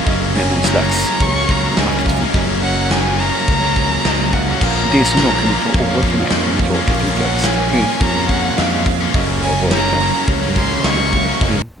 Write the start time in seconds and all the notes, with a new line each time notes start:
0.06 F#1 F#2 C#3 F#3 A#3 C#4 A#4 D#5, kick, open hi-hat
0.21 F#3 A#3 C#4
0.35 C#3 F#3 A#3 C#4 C#5 G#5, open hi-hat
0.49 F#3 A#3 C#4
0.63 F#2 C#3 F#3 A#3 C#4 C#5 A#5, snare, open hi-hat
0.79 F#3 A#3 C#4
0.92 C#3 F#3 A#3 C#4, open hi-hat
1.07 F#3 A#3 C#4
1.20 C#2 C#5 C#6, kick, open hi-hat
1.35 F#3 A#3 C#4
1.49 C#3 F#3 A#3 C#4 A#5, kick, open hi-hat
1.77 C#2 F#2 C#3 F#3 A#3 C#4 D#5 G#5, snare, open hi-hat
1.91 F#3 A#3 C#4
2.05 C#3 F#3 A#3 C#4 F5, muted distorted electric guitar stroke, kick, open hi-hat
2.20 F#3 A#3 C#4
2.33 F#1 F#2 C#3 F#3 A#3 C#4 D#5, kick, open hi-hat
2.48 F#3 A#3 C#4
2.62 C#3 F#3 A#3 C#4 C#5 F#5, open hi-hat
2.77 F#3 A#3 C#4
2.90 F#2 C#3 F#3 A#3 C#4 C#5 G#5, snare, open hi-hat
3.05 F#3 A#3 C#4
3.18 C#3 F#3 A#3 C#4 A#5, open hi-hat
3.33 F#3 A#3 C#4
3.48 C#2 C#5, kick, open hi-hat
3.61 F#3 A#3 C#4
3.76 C#3 F#3 A#3 C#4, kick, open hi-hat
4.04 C#2 F#2 C#3 F#3 A#3 C#4 D#5, snare, open hi-hat
4.19 F#3 A#3 C#4
4.32 C#3 F#3 A#3 C#4 F5 F#5, muted distorted electric guitar stroke, kick, open hi-hat
4.47 F#3 A#3 C#4
4.60 A#1 A#2 F3 A#3 C#4 F4 C#5 F5 A#5, kick, crash
4.75 F3 A#3 C#4
4.89 A#2 F3 A#3 C#4 C#5, open hi-hat
5.03 F3 A#3 C#4
5.17 A#2 F3 A#3 C#4 C#5, snare, open hi-hat
5.32 F3 A#3 C#4
5.45 A#2 F3 A#3 C#4, open hi-hat
5.60 F3 A#3 C#4
5.74 F2 C#5 F5, kick, open hi-hat
5.88 F3 A#3 C#4
6.02 A#2 F3 A#3 C#4, kick, open hi-hat
6.30 F2 A#2 F3 A#3 C#4 D#5, snare, open hi-hat
6.45 F3 A#3 C#4
6.59 A#2 F3 A#3 C#4 F5, muted distorted electric guitar stroke, kick, open hi-hat
6.72 F3 A#3 C#4
6.87 A#1 A#2 F3 A#3 C#4 F5, kick, open hi-hat
7.01 F3 A#3 C#4
7.16 A#2 F3 A#3 C#4 C#5 F#5, open hi-hat
7.30 F3 A#3 C#4
7.44 A#2 F3 A#3 C#4 C#5 G#5, snare, open hi-hat
7.58 F3 A#3 C#4
7.72 A#2 F3 A#3 C#4, open hi-hat
7.86 F3 A#3 C#4
8.01 F2 C#5 A#5, kick, open hi-hat
8.14 F3 A#3 C#4
8.28 A#2 F3 A#3 C#4 F#5, kick, open hi-hat
8.56 F2 A#2 F3 A#3 C#4 D#5 F5, snare, open hi-hat
8.73 F3 A#3 C#4
8.85 A#2 F3 A#3 C#4 F5, muted distorted electric guitar stroke, kick, open hi-hat
8.99 F3 A#3 C#4
9.14 F#1 F#2 C#3 F#3 A#3 C#4 A#4 D#5, kick, open hi-hat
9.28 F#3 A#3 C#4
9.41 C#3 F#3 A#3 C#4 C#5 G#5, open hi-hat
9.56 F#3 A#3 C#4
9.69 F#2 C#3 F#3 A#3 C#4 C#5 A#5, snare, open hi-hat
9.86 F#3 A#3 C#4
9.99 C#3 F#3 A#3 C#4, open hi-hat
10.13 F#3 A#3 C#4
10.28 C#2 C#5, kick, open hi-hat
10.41 F#3 A#3 C#4
10.55 C#3 F#3 A#3 C#4 C6, kick, open hi-hat
10.84 C#2 F#2 C#3 F#3 A#3 C#4 D#5 C#6, snare, open hi-hat
10.99 F#3 A#3 C#4
11.13 C#3 F#3 A#3 C#4 F5, muted distorted electric guitar stroke, kick, open hi-hat
11.27 F#3 A#3 C#4
11.41 F#1 F#2 C#3 F#3 A#3 C#4 D#5, kick, open hi-hat
11.56 A#3 C#4